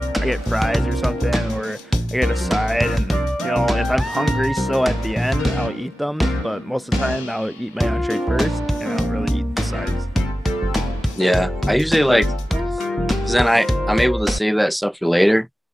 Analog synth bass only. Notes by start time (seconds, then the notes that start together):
Already playing: C2
0.17 A1
0.46 A#1
0.75 C2
1.21 C2
1.34 A#1
1.93 A#1
2.22 C2
2.51 A1
2.81 A#1
3.10 C2
3.56 C2
3.69 A#1
4.28 A#1
4.57 C2
4.87 A1
5.16 A#1
5.45 C2
6.20 C2
6.92 C2
7.81 C2
8.27 C2
8.40 A#1
8.99 A#1
9.28 C2
9.57 A1
9.87 F1
10.16 G1
10.62 G1
10.75 F1
11.34 F1
11.63 G1
11.92 E1
12.22 G1
12.51 F1
12.97 F1
13.10 G1
13.69 G1
13.98 A#1
14.27 G1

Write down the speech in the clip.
I get fries or something, or I get a mm-hmm. side, and you know if I'm hungry, so at the end I'll eat them. But most of the time, I'll eat my entree first, and I don't really eat the sides. yeah. I usually like because then I I'm able to save that stuff for later.